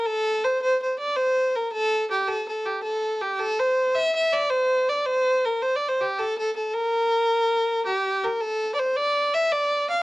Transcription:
fiddle
0.06 A4
0.44 C5
0.62 C5
0.82 C5
0.99 D5
1.16 C5
1.55 A#4
1.72 A4
2.11 G4
2.28 A4
2.48 A4
2.66 G4
2.83 A4
3.21 G4
3.39 A4
3.59 C5
3.95 E5
4.15 E5
4.33 D5
4.50 C5
4.89 D5
5.06 C5
5.45 A#4
5.62 C5
5.76 D5
5.88 C5
6.01 G4
6.19 A4
6.38 A4
6.57 A4
6.74 A#4
7.85 G4
8.24 A#4
8.41 A4
8.75 D5
8.79 C5
8.96 D5
9.34 E5
9.52 D5
9.90 F5

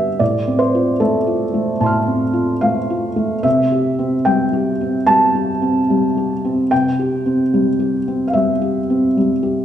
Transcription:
felt piano
Already playing: D3 B3 D4 G4 E5 G5
0.19 A2 D5
0.47 C4
0.59 C5
0.75 F4
1.00 A3 A4
1.27 F4
1.54 A3
1.80 A2 A5 C6
1.86 F6
2.07 C4
2.33 F4
2.61 A3 F5
2.90 F4
3.16 A3
3.43 C3 E5
3.72 G4
3.99 C4
4.25 G3 G5
4.53 G4
4.81 C4
5.07 G3 A5
5.35 G4
5.62 C4
5.90 G3
6.17 G4
6.45 C4
6.71 C3 G5
6.99 G4
7.26 C4
7.54 G3
7.80 G4
8.08 C4
8.28 F5
8.33 G3 E5
8.62 G4
8.90 C4
9.17 G3
9.43 G4

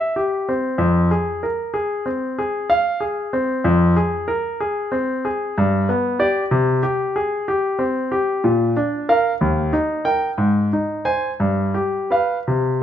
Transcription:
grand piano
Already playing: E5
0.16 G4
0.49 C4
0.78 F2
1.11 G#4
1.43 A#4
1.74 G#4
2.06 C4
2.38 G#4
2.70 F5
3.00 G#4
3.33 C4
3.64 F2
3.96 G#4
4.28 A#4
4.60 G#4
4.92 C4
5.25 G#4
5.58 G2
5.89 B3
6.19 G4 D5
6.51 C3
6.83 G4
7.16 G#4
7.48 G4
7.79 C4
8.12 G4
8.44 A#2
8.77 D4
9.09 A#4 F5
9.41 D#2
9.73 D#4
10.05 A#4 G5
10.38 G#2
10.73 D#4
11.05 C5 G#5
11.40 G2
11.74 G4
12.11 B4 F5
12.48 C3

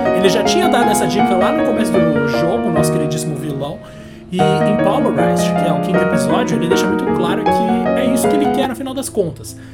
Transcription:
grand piano
Already playing: A#3 C#4 F#5 A#5
0.05 F#4 D#5
0.25 C#4
0.45 G#3 F5
0.63 B3 F#5
0.82 F4 G#5
1.02 B3
1.19 A#3 F#5
1.40 A#3 D#5
1.58 D#4 C#5
1.78 A#3
1.94 A#3 D5
2.16 A#3 A#4
2.34 F4 D5
2.56 A#3
2.76 D#3 A#3 F#4 D#5
4.39 D#3 A#4 D#5 F#5
4.60 A#3 D#5
4.79 D#4 C#5
5.00 A#3
5.18 F3 F4 G#4 D5
5.38 G#3 D#5
5.56 D4 F5
5.75 G#3
5.94 F#3 F#4 A#4 D#5
6.12 A#3 C#5
6.29 D#4 B4
6.52 A#3
6.71 F#3 D#4 F#4 A#4
6.90 D#4
7.07 A#3 G#4
7.28 D#4
7.46 F#3 C#5 G#5
7.68 A#3 F#5
7.86 C#4 D#5
8.06 A#3
8.24 G#3 G#4 B4 F5
8.44 B3 F#5

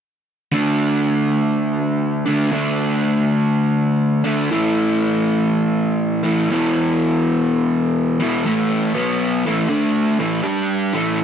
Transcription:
overdriven electric guitar
0.52 D3 A3 D4
2.26 D3 A3 D4
2.51 D3 A3 D4
4.24 D3 A3 D4
4.50 A2 E3 A3
6.23 A2 E3 A3
6.49 E2 B2 E3
8.20 E2 B2 E3
8.46 A2 E3 A3
8.94 B2 F#3 B3
9.45 A2 E3 A3
9.68 D3 A3 D4
10.19 A2 E3 A3
10.43 G3 D4 G4
10.93 A2 E3 A3

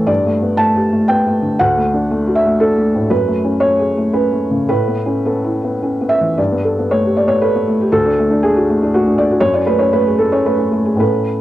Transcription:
felt piano
Already playing: A2 E3 A3 B3 E4 A4 C#5
0.07 G2 D5
0.26 A3
0.42 B3
0.57 A3 A5
0.75 G4
0.92 A3
1.08 B3 G5
1.27 A3
1.42 D3
1.59 D2 F#5
1.77 A3
1.94 D4
2.11 A3
2.27 F#4
2.35 E5
2.46 A3
2.60 D4 A4
2.78 A3
2.94 A2
3.10 F#2 B4
3.27 A3
3.44 C#4
3.60 A3 C#5
3.79 G#4
3.97 A3
4.13 C#4 B4
4.32 A3
4.51 C#3
4.69 A2 B4
4.88 B3
5.06 C#4
5.26 B3 A4
5.44 E4
5.64 B3
5.83 C#4
6.01 B3
6.09 E5
6.21 E3
6.38 G2 D5
6.52 B3
6.64 A4
6.79 B3
6.91 A3 C#5
7.05 G4
7.17 A3 D5
7.28 B3 C#5
7.42 A4 B4
7.55 B3
7.68 A3
7.81 G4
7.92 D2 A4
8.06 D4
8.19 A3
8.31 D4
8.43 A3 G#4
8.56 F#4
8.70 A3
8.83 D4
8.94 A3 F#4
9.07 D4
9.18 A3 D5
9.31 F#4
9.40 F#2 C#5
9.54 C#4 D5
9.66 A3 B4
9.79 C#4 C#5
9.93 A3 B4
10.07 G#4
10.18 A3 A4
10.32 C#4 C#5
10.46 A3 B4
10.58 C#4
10.72 A3
10.85 G#4
10.96 A2 B3 C#4
11.00 A4 B4

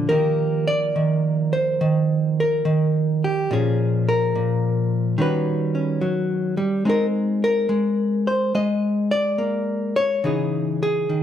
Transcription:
hollow-body jazz guitar
Already playing: F3
0.09 D#3 A#3 G4 A#4
0.67 D5
0.96 D#3
1.53 C5
1.81 D#3
2.40 A#4
2.65 D#3
3.24 G4
3.51 A#2 F3 C#4 G#4
4.09 A#4
4.35 A#2
5.18 D#3 G3 C#4 F#4 B4
5.75 C#4
6.01 F#3
6.57 G3
6.85 G#3 C4 D#4
6.89 A#4
7.44 A#4
7.69 G#3
8.27 C5
8.55 G#3 D#5
9.11 D5
9.38 A#3
9.96 C#5
10.24 C#3 E3 D#4 G#4
10.83 G#4
11.09 D#3

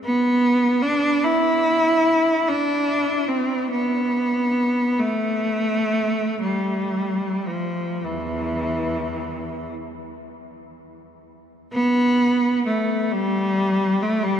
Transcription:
cello
0.05 B3
0.82 D4
1.24 E4
2.48 D4
3.28 C4
3.71 B3
4.99 A3
6.41 G3
7.48 F3
8.04 E2 E3
11.73 B3
12.67 A3
13.12 G3
14.02 A3
14.23 G3

